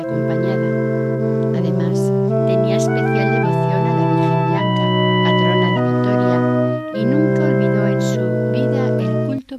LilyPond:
<<
  \new Staff \with { instrumentName = "Clarinet" } { \time 6/8 \key b \phrygian \tempo 4. = 52 c''2~ c''8 r8 | e''8. fis''16 g''8 a''4. | b''4. dis''4. | c''4. b'4 dis''8 | }
  \new Staff \with { instrumentName = "Alto saxophone" } { \time 6/8 \key b \phrygian e'2~ e'8 r8 | e'4. e'4. | dis'4. dis'4. | e'4. dis'4. | }
  \new Staff \with { instrumentName = "Tenor saxophone" } { \clef bass \time 6/8 \key b \phrygian a4. a8 fis8 g8 | a4. e4. | fis4. b4. | g4. a4. | }
  \new Staff \with { instrumentName = "Bass clarinet" } { \clef bass \time 6/8 \key b \phrygian c2.~ | c2. | b,2. | c4. b,4. | }
>>